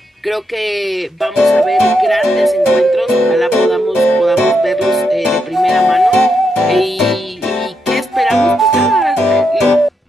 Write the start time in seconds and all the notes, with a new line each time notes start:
1.21 E5
1.35 D3 A3 C4 F#4 A4 D5
1.63 F#5
1.79 D3 A3 C4 F#4 A4
2.06 E5
2.21 D3 A3 C4 F#4 A4 D5
2.65 D3 A3 C4 F#4 A4 C5
3.07 D3 A3 C4 F#4 A4 B4
3.52 D3 A3 C4 F#4 A4
3.94 D3 A3 C4 F#4 A4 C5
4.37 D3 A3 C4 F#4 A4 E5
4.66 D5
4.81 D3 A3 C4 F#4 A4
5.25 D3 A3 C4 F#4 A4
5.54 F#5
5.68 D3 A3 C4 F#4 A4
6.13 D3 A3 C4 F#4 A4
6.56 A2 E3 G3 C4 E4 A4
6.99 A2 E3 G3 C4 E4 A4
7.42 D3 A3 C4 F#4 A4
7.86 D3 A3 C4 F#4 A4
8.13 G5
8.30 G2 D3 F3 B3 D4 G4 F5
8.59 A5
8.73 G2 D3 F3 B3 D4 G4
9.02 G5
9.16 G2 D3 F3 B3 D4 G4 E5
9.60 G2 D3 F3 B3 D4 G4 D5